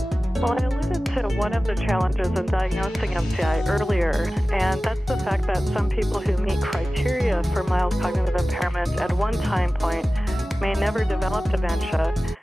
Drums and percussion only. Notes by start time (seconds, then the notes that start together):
0.12 kick, closed hi-hat
0.23 closed hi-hat
0.35 open hi-hat
0.47 closed hi-hat
0.59 kick, closed hi-hat
0.71 closed hi-hat
0.82 open hi-hat, mid tom
0.94 closed hi-hat
1.06 finger snap, kick, closed hi-hat
1.18 closed hi-hat
1.30 open hi-hat, mid tom
1.42 closed hi-hat
1.53 kick, closed hi-hat
1.65 closed hi-hat
1.77 open hi-hat
1.89 closed hi-hat, mid tom
2.01 kick, closed hi-hat
2.12 closed hi-hat
2.24 open hi-hat
2.36 closed hi-hat
2.48 kick, closed hi-hat
2.60 closed hi-hat
2.71 open hi-hat
2.83 closed hi-hat
2.95 finger snap, kick, closed hi-hat, mid tom
3.07 closed hi-hat, high tom
3.19 open hi-hat, mid tom
3.30 closed hi-hat, mid tom
3.42 kick, closed hi-hat, crash, tambourine
3.54 closed hi-hat
3.66 open hi-hat, tambourine
3.77 closed hi-hat, tambourine
3.89 kick, closed hi-hat, tambourine
4.01 closed hi-hat
4.13 open hi-hat, tambourine
4.24 closed hi-hat, tambourine
4.37 kick, closed hi-hat, tambourine
4.49 closed hi-hat
4.60 open hi-hat, mid tom, tambourine
4.72 closed hi-hat, tambourine
4.84 finger snap, kick, closed hi-hat, tambourine
4.96 closed hi-hat
5.07 open hi-hat, mid tom, tambourine
5.19 closed hi-hat, tambourine
5.31 kick, closed hi-hat, tambourine
5.43 closed hi-hat
5.55 open hi-hat, tambourine
5.67 closed hi-hat, mid tom, tambourine
5.78 kick, closed hi-hat, tambourine
5.90 closed hi-hat
6.02 open hi-hat, tambourine
6.14 closed hi-hat, tambourine
6.26 kick, closed hi-hat, tambourine
6.37 closed hi-hat
6.49 open hi-hat, tambourine
6.61 closed hi-hat, tambourine
6.73 finger snap, kick, closed hi-hat, mid tom, tambourine
6.85 closed hi-hat
6.96 open hi-hat, tambourine
7.08 closed hi-hat, tambourine
7.20 kick, closed hi-hat, tambourine
7.32 closed hi-hat
7.44 open hi-hat, tambourine
7.55 closed hi-hat, tambourine
7.67 kick, closed hi-hat, tambourine
7.79 closed hi-hat
7.91 open hi-hat, tambourine
8.03 closed hi-hat, tambourine
8.15 kick, closed hi-hat, tambourine
8.27 closed hi-hat
8.38 open hi-hat, mid tom, tambourine
8.50 closed hi-hat, tambourine
8.61 finger snap, kick, closed hi-hat, tambourine
8.74 closed hi-hat
8.85 open hi-hat, mid tom, tambourine
8.97 closed hi-hat, tambourine
9.09 kick, closed hi-hat, tambourine
9.21 closed hi-hat
9.33 open hi-hat, tambourine
9.45 closed hi-hat, mid tom, tambourine
9.56 kick, closed hi-hat, tambourine
9.68 closed hi-hat
9.80 open hi-hat, tambourine
9.92 closed hi-hat, tambourine
10.04 kick, closed hi-hat, tambourine
10.16 closed hi-hat
10.27 open hi-hat, tambourine
10.39 closed hi-hat, tambourine
10.50 finger snap, kick, closed hi-hat, mid tom, tambourine
10.63 closed hi-hat
10.74 open hi-hat, tambourine
10.86 closed hi-hat, tambourine
10.98 kick, closed hi-hat, tambourine
11.10 closed hi-hat
11.22 open hi-hat, tambourine
11.34 closed hi-hat, tambourine
11.45 kick, closed hi-hat, tambourine
11.57 closed hi-hat
11.69 open hi-hat, tambourine
11.81 closed hi-hat, tambourine
11.92 kick, closed hi-hat, tambourine
12.04 closed hi-hat
12.16 open hi-hat, mid tom, tambourine
12.28 closed hi-hat, tambourine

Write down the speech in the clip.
Well, I alluded to one of the challenges in diagnosing MCI earlier, and that's the fact that some people who meet criteria for mild cognitive impairment at one time point may never develop dementia,